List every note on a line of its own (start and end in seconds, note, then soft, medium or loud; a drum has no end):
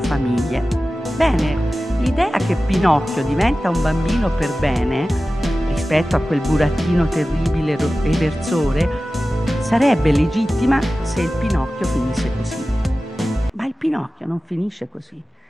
0.00 0.17 A2 medium
0.00 3.37 C3 medium
0.00 0.17 A3 medium
0.00 3.37 A3 medium
0.00 0.17 B3 medium
0.00 0.17 C4 medium
0.00 0.17 E4 medium
0.00 0.34 G4 loud
0.00 0.40 G4 loud
0.00 0.17 B4 medium
0.00 13.49 E5 medium
0.04 0.19 A1 loud
0.04 0.32 A3 loud
0.04 snare loud
0.04 closed hi-hat loud
0.21 0.36 A1 medium
0.21 0.68 A2 medium
0.21 0.68 A3 medium
0.21 0.68 B3 medium
0.21 0.68 C4 medium
0.21 0.68 E4 medium
0.21 0.68 B4 loud
0.38 0.66 B3 medium
0.38 0.69 F4 medium
0.38 0.72 F4 loud
0.38 kick medium
0.38 open hi-hat medium
0.55 0.69 A1 medium
0.71 0.86 A1 loud
0.71 1.18 A2 medium
0.71 1.00 A3 medium
0.71 1.18 A3 medium
0.71 1.18 B3 medium
0.71 1.18 C4 medium
0.71 1.35 E4 medium
0.71 1.18 E4 medium
0.71 1.35 E4 loud
0.71 1.18 A4 medium
0.71 kick loud
0.71 closed hi-hat medium
1.05 1.20 A1 loud
1.05 1.22 B3 medium
1.05 open hi-hat medium
1.22 1.37 A1 medium
1.22 1.69 A2 loud
1.22 1.69 A3 medium
1.22 1.69 B3 medium
1.22 1.69 C4 medium
1.22 1.69 E4 medium
1.22 1.69 A4 loud
1.39 1.54 A1 loud
1.39 1.67 C4 medium
1.39 2.07 E4 medium
1.39 2.08 E4 loud
1.39 snare loud
1.39 closed hi-hat loud
1.56 1.71 A1 medium
1.73 2.36 A2 medium
1.73 2.36 A3 medium
1.73 2.36 B3 medium
1.73 2.36 C4 medium
1.73 2.01 E4 medium
1.73 2.36 E4 medium
1.73 2.36 A4 medium
1.73 open hi-hat medium
1.90 2.04 A1 medium
2.06 2.21 A1 loud
2.06 2.34 C4 loud
2.06 2.36 D4 medium
2.06 2.42 D4 loud
2.06 kick loud
2.06 closed hi-hat medium
2.40 2.87 A2 medium
2.40 2.55 A2 loud
2.40 2.87 A3 medium
2.40 2.68 B3 medium
2.40 2.87 B3 medium
2.40 2.87 C4 medium
2.40 2.87 E4 medium
2.40 2.72 G4 loud
2.40 2.74 G4 loud
2.40 2.87 B4 medium
2.40 snare medium
2.40 open hi-hat medium
2.57 2.72 A1 medium
2.74 2.89 A1 loud
2.74 3.02 A3 loud
2.74 3.37 A4 loud
2.74 3.43 A4 loud
2.74 snare loud
2.74 closed hi-hat loud
2.91 3.05 A1 medium
2.91 3.37 A2 medium
2.91 3.37 A3 medium
2.91 3.37 B3 medium
2.91 3.37 C4 medium
2.91 3.37 E4 medium
2.91 3.37 B4 loud
3.07 3.35 B3 medium
3.07 open hi-hat medium
3.24 3.39 A1 medium
3.41 3.56 E1 loud
3.41 8.77 B2 medium
3.41 3.88 G3 medium
3.41 3.69 G3 medium
3.41 8.77 G3 medium
3.41 3.88 B3 medium
3.41 3.88 E4 medium
3.41 3.88 G4 medium
3.41 8.77 G4 medium
3.41 3.88 B4 medium
3.41 4.05 B4 loud
3.41 4.08 B4 loud
3.41 kick loud
3.41 closed hi-hat medium
3.75 3.90 E1 loud
3.75 3.92 B3 medium
3.75 open hi-hat medium
3.92 4.06 E1 medium
3.92 4.38 G3 loud
3.92 4.38 B3 medium
3.92 4.38 E4 medium
3.92 4.38 G4 medium
3.92 4.38 B4 loud
4.08 4.23 E1 loud
4.08 4.37 E4 medium
4.08 4.72 B4 loud
4.08 4.78 B4 loud
4.08 snare loud
4.08 closed hi-hat loud
4.26 4.40 E1 medium
4.42 5.06 G3 medium
4.42 5.06 B3 medium
4.42 5.06 E4 medium
4.42 4.70 G4 medium
4.42 5.06 G4 medium
4.42 5.06 B4 medium
4.42 open hi-hat medium
4.59 4.74 E1 medium
4.76 4.91 E1 loud
4.76 5.04 E4 loud
4.76 5.08 A4 loud
4.76 5.12 A4 loud
4.76 kick loud
4.76 closed hi-hat medium
5.10 5.25 E2 loud
5.10 5.56 G3 medium
5.10 5.38 B3 medium
5.10 5.56 B3 medium
5.10 5.56 E4 medium
5.10 5.56 G4 medium
5.10 5.41 G4 medium
5.10 5.45 G4 loud
5.10 5.56 D5 medium
5.10 kick loud
5.10 open hi-hat medium
5.27 5.41 E1 medium
5.43 5.58 E1 loud
5.43 5.71 G3 loud
5.43 5.91 E4 medium
5.43 5.94 E4 medium
5.43 snare loud
5.43 closed hi-hat medium
5.60 5.75 E1 medium
5.60 6.07 G3 medium
5.60 6.07 B3 medium
5.60 6.07 E4 medium
5.60 6.07 G4 medium
5.60 6.07 D5 loud
5.77 6.05 B3 medium
5.77 kick medium
5.77 open hi-hat medium
5.94 6.09 E1 medium
5.94 6.02 F4 medium
6.11 6.26 E1 loud
6.11 6.39 G3 medium
6.11 6.57 G3 medium
6.11 6.57 B3 medium
6.11 6.57 E4 medium
6.11 6.57 G4 medium
6.11 6.74 G4 loud
6.11 6.75 G4 medium
6.11 6.57 B4 medium
6.11 kick loud
6.11 closed hi-hat medium
6.44 6.59 E1 medium
6.44 6.61 B3 medium
6.44 open hi-hat medium
6.61 6.76 E1 medium
6.61 7.08 G3 loud
6.61 7.08 B3 medium
6.61 7.08 E4 medium
6.61 7.08 G4 medium
6.61 7.08 B4 loud
6.78 6.93 E1 loud
6.78 7.06 E4 medium
6.78 7.10 G4 medium
6.78 7.13 G4 medium
6.78 snare loud
6.78 closed hi-hat medium
6.95 7.10 E1 medium
7.12 7.75 G3 medium
7.12 7.75 B3 medium
7.12 7.47 E4 medium
7.12 7.43 E4 medium
7.12 7.75 E4 medium
7.12 7.40 G4 medium
7.12 7.75 G4 medium
7.12 7.75 B4 medium
7.12 open hi-hat medium
7.29 7.44 E1 medium
7.46 7.60 E1 loud
7.46 7.74 E4 loud
7.46 8.13 G4 medium
7.46 8.09 G4 medium
7.46 kick loud
7.46 closed hi-hat medium
7.79 7.94 E2 loud
7.79 8.26 G3 medium
7.79 8.26 B3 medium
7.79 7.96 E4 medium
7.79 8.26 E4 medium
7.79 8.26 G4 medium
7.79 8.26 D5 loud
7.79 snare medium
7.79 open hi-hat medium
7.96 8.11 E1 medium
8.13 8.28 B1 loud
8.13 8.30 G3 medium
8.13 snare loud
8.13 closed hi-hat medium
8.30 8.45 E1 medium
8.30 8.77 G3 medium
8.30 8.77 B3 medium
8.30 8.77 E4 medium
8.30 8.77 G4 medium
8.30 8.77 D5 loud
8.47 8.64 B3 medium
8.47 open hi-hat medium
8.64 8.78 E1 medium
8.80 8.95 A1 loud
8.80 9.27 A2 medium
8.80 13.49 C3 medium
8.80 9.09 A3 medium
8.80 9.27 A3 medium
8.80 13.49 A3 medium
8.80 9.27 B3 medium
8.80 9.27 C4 medium
8.80 9.27 E4 medium
8.80 9.27 A4 medium
8.80 9.44 B4 loud
8.80 kick loud
8.80 closed hi-hat medium
9.14 9.29 A1 medium
9.14 9.31 B3 medium
9.14 open hi-hat medium
9.31 9.46 A1 medium
9.31 9.78 A2 loud
9.31 9.78 A3 medium
9.31 9.78 B3 medium
9.31 9.78 C4 medium
9.31 9.78 E4 medium
9.31 9.78 A4 loud
9.48 9.63 A1 loud
9.48 9.76 C4 medium
9.48 9.83 C5 loud
9.48 9.79 C5 loud
9.48 snare loud
9.48 clap medium
9.48 closed hi-hat medium
9.65 9.80 A1 medium
9.81 10.45 A2 medium
9.81 10.45 A3 medium
9.81 10.45 B3 medium
9.81 10.45 C4 medium
9.81 10.10 E4 medium
9.81 10.45 E4 medium
9.81 10.45 A4 loud
9.81 10.45 A4 medium
9.81 10.51 A4 loud
9.81 open hi-hat medium
9.99 10.13 A1 medium
10.15 10.30 A1 loud
10.15 10.43 C4 loud
10.15 kick loud
10.15 closed hi-hat medium
10.49 10.64 A2 loud
10.49 10.96 A2 medium
10.49 10.96 A3 medium
10.49 10.77 B3 medium
10.49 10.96 B3 medium
10.49 10.96 C4 medium
10.49 10.96 E4 medium
10.49 10.85 G4 medium
10.49 10.81 G4 medium
10.49 10.96 B4 medium
10.49 kick loud
10.49 open hi-hat medium
10.66 10.81 A1 medium
10.82 10.97 A1 loud
10.82 11.11 A3 loud
10.82 11.16 A4 loud
10.82 11.14 A4 loud
10.82 snare loud
10.82 clap medium
10.82 closed hi-hat medium
10.99 11.14 A1 medium
10.99 11.46 A2 medium
10.99 11.46 A3 medium
10.99 11.46 B3 medium
10.99 11.46 C4 medium
10.99 11.46 E4 medium
10.99 11.46 B4 loud
11.16 11.44 B3 medium
11.16 12.47 C5 loud
11.16 12.48 C5 medium
11.16 kick medium
11.16 open hi-hat medium
11.33 11.48 A1 medium
11.50 11.65 A1 loud
11.50 11.97 A2 medium
11.50 11.78 A3 medium
11.50 11.97 A3 medium
11.50 11.97 C4 medium
11.50 11.97 E4 medium
11.50 11.97 A4 medium
11.50 kick loud
11.50 closed hi-hat medium
11.84 11.99 A1 loud
11.84 12.01 B3 medium
11.84 open hi-hat medium
12.01 12.15 A1 medium
12.01 12.47 A2 loud
12.01 12.47 A3 medium
12.01 12.47 C4 medium
12.01 12.47 E4 medium
12.01 12.47 A4 loud
12.17 12.32 A1 loud
12.17 12.46 C4 medium
12.17 snare loud
12.17 clap loud
12.17 closed hi-hat medium
12.34 12.49 A1 medium
12.51 13.15 A2 medium
12.51 13.15 A3 medium
12.51 13.15 B3 medium
12.51 13.15 C4 medium
12.51 12.79 E4 medium
12.51 13.15 E4 medium
12.51 13.15 A4 medium
12.51 open hi-hat medium
12.68 12.83 A1 medium
12.85 13.00 A1 loud
12.85 13.13 C4 loud
12.85 kick loud
12.85 closed hi-hat medium
13.19 13.49 A2 medium
13.19 13.34 A2 medium
13.19 13.49 A3 medium
13.19 13.47 B3 medium
13.19 13.49 B3 medium
13.19 13.49 C4 medium
13.19 13.49 E4 medium
13.19 13.49 B4 medium
13.19 snare medium
13.19 open hi-hat medium
13.36 13.49 A1 medium